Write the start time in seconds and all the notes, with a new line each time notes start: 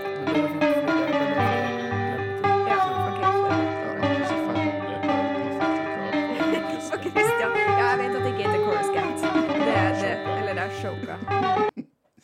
Already playing: G2 D3 G3
0.05 G4
0.20 G2
0.27 D#4
0.31 D4, tabla te
0.58 C#4, tabla te
0.71 D3
0.85 D#4, tabla na
1.07 D4, tabla te
1.13 C#4
1.22 G3
1.37 D3 A#3 G4, tabla na, tabla ge
1.45 G#3
1.51 A#3
1.66 G4
1.88 G3 G4, tabla na, tabla ge
2.17 G4, tabla ge
2.41 G3 G4, tabla tin, tabla ge
2.70 F#4, tabla na
2.83 tabla ke
2.91 G2
2.96 G4, tabla na, tabla ge
3.23 G4, tabla ge
3.41 D3
3.49 D#4, tabla na, tabla ge
3.91 G3
4.01 C#4, tabla tin, tabla ge
4.23 F#4
4.28 D#4, tabla na
4.42 G3
4.54 D4, tabla tin, tabla ge
4.81 G4, tabla na
4.94 G2, tabla ke
5.03 D4
5.08 C#4, tabla na
5.34 G4, tabla na
5.45 D3
5.60 D#4, tabla na
5.86 G4
5.94 G3
6.12 D4, tabla na
6.40 D#4
6.44 G3
6.64 tabla tin
6.90 tabla na
6.94 G2
7.16 A#4, tabla na
7.43 D3 G4
7.55 G#4
7.67 G4, tabla tin, tabla ge
7.94 G3
8.19 tabla na, tabla ge
8.42 G3 G#4, tabla ge
8.70 G4, tabla te
8.83 tabla te
8.93 G2
8.97 D#4, tabla ke
9.10 tabla te
9.22 D#4, tabla te
9.29 F#4
9.35 D#4, tabla te
9.42 D3
9.48 C#4, tabla ke
9.54 D4
9.60 C#4, tabla te
9.70 F#4
9.74 D#4, tabla na, tabla ge
9.92 G3
10.01 G4
10.25 G4, tabla na, tabla ge
10.42 G3
10.51 G4, tabla ge
10.77 tabla tin, tabla ge
10.91 G2
11.28 G4, tabla na, tabla ge
11.39 D3 F#4
11.56 G#4